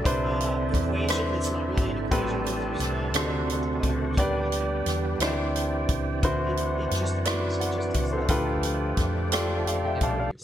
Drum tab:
HH |xxxxxx|xxxxxx|xxxxxx|xxxxxx|
SD |---r--|--rr--|--rr--|--rr--|
BD |o-o--o|o----o|o----o|o----o|

HH |xxxxxx|
SD |--rr--|
BD |o-o--o|